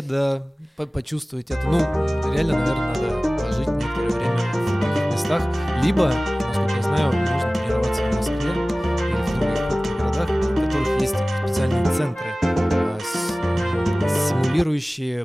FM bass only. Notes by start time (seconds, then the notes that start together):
1.51 C2
1.93 D#2
2.36 G#1
3.08 F1
3.37 A1
3.51 A#1
4.23 A#2
4.67 G2
5.39 D2
5.67 D2
5.82 C2
6.53 G2
6.97 F2
7.69 C2
7.97 C2
8.12 A#1
8.84 D2
9.27 G1
9.99 D2
10.28 D2
10.42 C2
11.13 G2
11.56 F2
11.85 F2
12.42 F2
12.57 F2
12.71 F2
13.43 F2
13.86 G2
14.58 D2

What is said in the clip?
да, по почувствовать это. Ну, реально, наверное, надо пожить некоторое время в таких местах. Либо, насколько я знаю, можно тренироваться в Москве или в других крупных городах, которых есть специальные центры, э, с- м, симулирующие